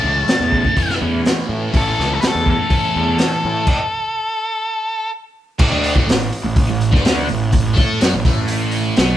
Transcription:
Already playing: A2 E3 A3 C#4 E4 A5
0.04 C#2
0.28 snare, open hi-hat
0.40 E2
0.52 kick
0.65 kick
0.75 A2 E3 A3 C#4 E4, kick, open hi-hat
0.90 snare
1.02 E2
1.25 snare, open hi-hat
1.49 A2
1.72 A1 A2 E3 A3 C#4 E4, kick, open hi-hat
1.77 A4
2.00 C#2, snare
2.14 A4
2.21 B4, snare, open hi-hat
2.27 A4
2.35 E2
2.46 kick
2.50 A4
2.69 A2 E3 A3 C#4 E4, kick, open hi-hat
2.96 E2
3.18 snare, open hi-hat
3.45 A2
3.67 kick, crash
5.59 A1 A2 A3, kick, crash
5.71 D2 D3 D4
5.83 open hi-hat
5.94 A1 A2 A3, kick
6.06 A1 A2, snare, open hi-hat
6.33 open hi-hat
6.44 A1 A2
6.56 kick, open hi-hat
6.68 A1 A2
6.81 open hi-hat
6.91 D2 D3 D4, kick, snare
7.05 snare, open hi-hat
7.26 A1 A2, open hi-hat
7.51 A1 A2, kick, open hi-hat
7.73 A2 A3 A4, kick, open hi-hat
8.00 F#2 F#3 F#4, snare, open hi-hat
8.12 A1 A2
8.25 A1 A2 A3, kick, open hi-hat
8.48 open hi-hat
8.71 open hi-hat
8.96 B1 B2 B3, snare, open hi-hat

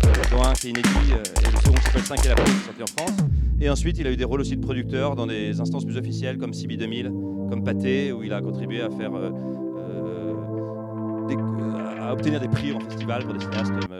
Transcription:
0.03 A1, kick, closed hi-hat
0.14 finger snap
0.24 G1, finger snap, closed hi-hat
0.44 closed hi-hat
0.55 closed hi-hat
0.57 closed hi-hat
0.61 closed hi-hat
0.75 finger snap
0.84 snare, closed hi-hat
0.95 A1
1.25 closed hi-hat
1.36 A1, closed hi-hat
1.45 finger snap, closed hi-hat
1.56 closed hi-hat
1.65 kick, closed hi-hat
1.76 finger snap
1.86 finger snap, closed hi-hat
1.97 snare
2.06 closed hi-hat
2.17 A1, closed hi-hat
2.19 closed hi-hat
2.23 closed hi-hat
2.37 A1, finger snap
2.46 snare, closed hi-hat
2.87 closed hi-hat
2.98 finger snap, closed hi-hat
3.07 closed hi-hat, high tom
3.18 closed hi-hat, mid tom
3.28 A2 E3 C4 A4, closed hi-hat, crash, impact
3.48 closed hi-hat
3.68 closed hi-hat
3.79 closed hi-hat
3.82 closed hi-hat
3.85 closed hi-hat
4.09 closed hi-hat
4.49 closed hi-hat
4.60 closed hi-hat
4.70 closed hi-hat
4.81 closed hi-hat
4.90 closed hi-hat
5.10 closed hi-hat
5.30 closed hi-hat
5.42 closed hi-hat
5.44 closed hi-hat
5.48 closed hi-hat
5.71 closed hi-hat
6.11 closed hi-hat
6.22 closed hi-hat
6.32 closed hi-hat
6.43 closed hi-hat
6.52 G2 G3 D4 A#4, closed hi-hat
6.72 closed hi-hat
6.92 closed hi-hat
7.04 closed hi-hat
7.06 closed hi-hat
7.10 closed hi-hat
7.33 closed hi-hat
7.74 closed hi-hat
7.85 closed hi-hat
7.94 closed hi-hat
8.05 closed hi-hat
8.14 C3 E4 C5, closed hi-hat
8.34 closed hi-hat
8.54 closed hi-hat
8.66 closed hi-hat
8.68 closed hi-hat
8.72 closed hi-hat
8.95 closed hi-hat
9.36 closed hi-hat
9.47 closed hi-hat
9.56 closed hi-hat
9.67 closed hi-hat
9.76 A2 A3, closed hi-hat
9.96 closed hi-hat
10.17 closed hi-hat
10.28 closed hi-hat
10.30 closed hi-hat
10.34 closed hi-hat
10.57 closed hi-hat
10.98 closed hi-hat
11.09 closed hi-hat
11.18 closed hi-hat
11.29 closed hi-hat
11.38 closed hi-hat
11.59 closed hi-hat
11.79 closed hi-hat
11.90 closed hi-hat
11.92 closed hi-hat
11.96 closed hi-hat
12.19 closed hi-hat
12.60 closed hi-hat
12.71 closed hi-hat
12.80 closed hi-hat
12.91 closed hi-hat
13.01 G2 G3 D4 A#4, closed hi-hat
13.21 closed hi-hat
13.41 closed hi-hat
13.52 closed hi-hat
13.55 closed hi-hat
13.58 closed hi-hat
13.82 closed hi-hat

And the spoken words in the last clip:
dont un qui est inédit euh, et le second qui s'appelle 5 et la peau, qui est sorti en France. Et ensuite, il a eu des rôles aussi de producteur dans des instances plus officielles comme CB 2000, comme Pathé, où il a contribué euh, euh, à obtenir des prix en festival pour des cinéastes